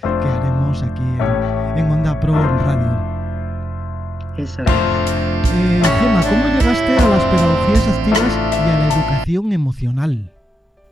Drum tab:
CC |------|------|x-----|------|
HH |------|------|-xxxxx|xxxxxx|
SD |------|------|---r--|---r--|
BD |------|------|o-o--o|o-o---|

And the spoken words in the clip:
que haremos aquí en, en Onda Pro en Radio. Eso es. Eh, Gema, ¿cómo llegaste a las pedagogías activas y a la educación emocional?